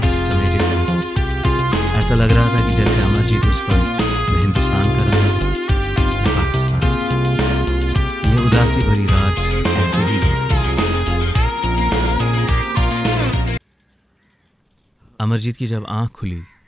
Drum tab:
CC |x---------------|----------------|----------------|----------------|
HH |x-xxx-xxxxxxxxxx|x-xxx-xxxxxxxxxx|x-xxx-xxxxxxxxxx|x-xxx-xxxxxxxxxx|
SD |----o-------o---|----o-------o---|----o-------o---|----o-------o---|
BD |o-------o-o-----|o-------o-o---o-|o-------o-o-----|o-------o-o---o-|

CC |----------------|----------------|
HH |x-xxx-xxxxxxxxxx|x-xxx-xxxxxxxxxx|
SD |----o-------o---|----o-------o---|
BD |o-------o-o-----|o-------o-o---o-|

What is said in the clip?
समेटे हुए हो। ऐसा लग रहा था कि जैसे अमरजीत उस पल न हिंदुस्तान का रहा, न पाकिस्तान का। यह उदासी भरी रात ऐसे ही बीत गई। अमरजीत की जब आँख खुली